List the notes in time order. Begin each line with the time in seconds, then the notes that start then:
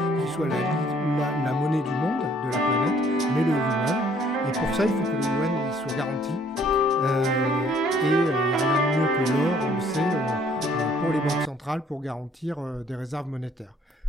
Already playing: E3 G3 C4 E4 G4
0.16 D3 C4 E4 G4
0.34 E3
0.50 D3 F#3 A3 D4 F#4 A4
0.70 D3
1.18 A3 D4 F#4 A4
1.50 D4 F#4 A4
1.84 A3 D4 F#4 A4
2.19 D4 F#4 A4
2.52 G2 D3 A3 B3 D4 G4, shaker
2.85 B3, shaker
3.03 shaker
3.20 A3 B3 D4 G4, shaker
3.51 A3 D4 G4
3.55 A3 B3
3.70 shaker
3.86 A3 B3 D4 G4, shaker
4.00 G3
4.17 B3, shaker
4.34 C4
4.52 A2 E3 A3 B3, shaker
4.56 C4 E4 A4
4.67 A3
4.83 G3
4.88 shaker
5.01 A3, shaker
5.21 A3 C4 E4 A4, shaker
5.56 A3 C4 E4 A4
5.72 shaker
5.88 A3 C4 E4 A4, shaker
6.23 shaker
6.56 C3 G3 C4 D4 G4, shaker
6.90 shaker
7.07 shaker
7.23 G3 C4 D4, shaker
7.27 G4
7.45 D4
7.59 C4 D4 G4
7.66 E4
7.75 shaker
7.87 G3 F#4, shaker
7.92 C4 D4 G4
8.10 G4
8.25 C4 D4 G4, shaker
8.32 F#4
8.53 E4
8.58 D3 G3 D4 G4 A4, shaker
8.75 D4, shaker
8.93 shaker
8.98 C4
9.22 B3
9.26 A3 D4 F#4 A4, shaker
9.45 A3
9.60 D4 F#4 A4, shaker
9.66 G3
9.89 F#3
9.94 A3 D4 F#4 A4, shaker
10.10 A3, shaker
10.28 D4 F#4 A4, shaker
10.60 D3 A3 D4 F#4 D5, shaker
10.64 F#4 A4
10.79 shaker
11.29 A3 D4 F#4 A4, shaker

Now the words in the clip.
qui soit la, monnaie du monde, de la planète, mais le yuan. Et pour ça, il faut que le yuan il soit garanti. Et il n'y a rien de mieux que l'or, on le sait, pour les banques centrales pour garantir des réserves monétaires.